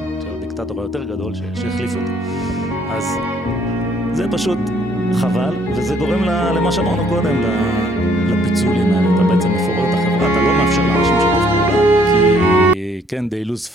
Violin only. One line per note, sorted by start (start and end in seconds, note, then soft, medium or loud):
0.00 0.30 D#5 medium
1.94 2.29 F#4 soft
2.32 3.47 D#4 soft
3.46 4.20 C#4 soft
4.21 5.68 F#4 soft
5.67 6.05 G#4 soft
6.04 6.41 F4 soft
6.40 6.82 A#4 medium
6.81 7.22 G#4 soft
7.23 7.96 F4 soft
7.97 8.69 F4 medium
8.67 9.06 G#4 medium
9.04 9.41 A#4 medium
9.40 10.21 G#4 medium
10.21 10.96 F4 medium
10.95 11.33 A#4 medium
11.31 11.70 G#4 medium
11.69 12.40 F4 medium
12.41 12.73 D#4 medium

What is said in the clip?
של הדיקטטור היותר גדול ש, שהחליף אותו. אז זה פשוט חבל, וזה גורם למה שאמרנו קודם, ל- לפיצולים האלה. אתה בעצם מפורר את החברה, אתה לא מאפשר לאנשים לשתף פעולה, כי כן, they lose